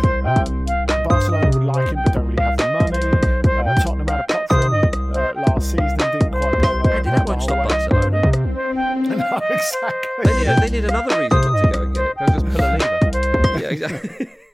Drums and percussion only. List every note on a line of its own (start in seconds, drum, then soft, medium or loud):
0.04 kick loud
0.04 closed hi-hat medium
0.36 kick loud
0.36 closed hi-hat medium
0.46 closed hi-hat medium
0.68 closed hi-hat medium
0.89 snare loud
0.89 clap medium
1.10 kick loud
1.21 closed hi-hat medium
1.43 kick loud
1.52 closed hi-hat medium
1.74 closed hi-hat medium
2.06 kick medium
2.06 closed hi-hat medium
2.38 cross-stick loud
2.59 snare loud
2.59 clap loud
2.59 closed hi-hat medium
2.80 kick loud
2.80 closed hi-hat soft
2.87 closed hi-hat medium
2.94 closed hi-hat medium
3.02 closed hi-hat medium
3.13 kick loud
3.23 kick medium
3.23 cross-stick medium
3.23 closed hi-hat medium
3.44 kick loud
3.44 closed hi-hat medium
3.77 kick medium
3.77 closed hi-hat medium
3.87 closed hi-hat medium
4.08 cross-stick loud
4.08 closed hi-hat medium
4.29 snare loud
4.29 clap medium
4.50 kick loud
4.62 closed hi-hat medium
4.83 kick loud
4.93 cross-stick loud
4.93 closed hi-hat medium
5.14 closed hi-hat medium
5.47 kick loud
5.47 closed hi-hat medium
5.78 cross-stick loud
5.99 snare loud
5.99 clap medium
5.99 closed hi-hat medium
6.21 kick loud
6.21 closed hi-hat medium
6.42 closed hi-hat medium
6.53 kick loud
6.63 kick medium
6.63 cross-stick loud
6.63 snare medium
6.63 open hi-hat medium
6.84 kick loud
6.84 closed hi-hat medium
7.17 kick loud
7.17 closed hi-hat medium
7.27 closed hi-hat medium
7.48 cross-stick loud
7.48 closed hi-hat medium
7.70 snare loud
7.70 clap medium
7.91 kick loud
8.02 closed hi-hat medium
8.23 kick loud
8.33 cross-stick medium
8.33 closed hi-hat medium
10.25 kick loud
10.25 closed hi-hat medium
10.25 crash loud
10.57 kick loud
10.57 closed hi-hat medium
10.67 closed hi-hat medium
10.89 cross-stick loud
10.89 closed hi-hat medium
11.10 snare loud
11.10 clap medium
11.31 kick loud
11.43 closed hi-hat medium
11.64 kick loud
11.74 cross-stick loud
11.74 closed hi-hat medium
11.95 closed hi-hat medium
12.28 kick loud
12.28 closed hi-hat medium
12.59 cross-stick loud
12.80 snare loud
12.80 clap loud
12.80 closed hi-hat medium
13.01 kick loud
13.01 closed hi-hat soft
13.13 closed hi-hat medium
13.23 closed hi-hat medium
13.34 kick loud
13.44 kick medium
13.44 cross-stick loud
13.44 closed hi-hat medium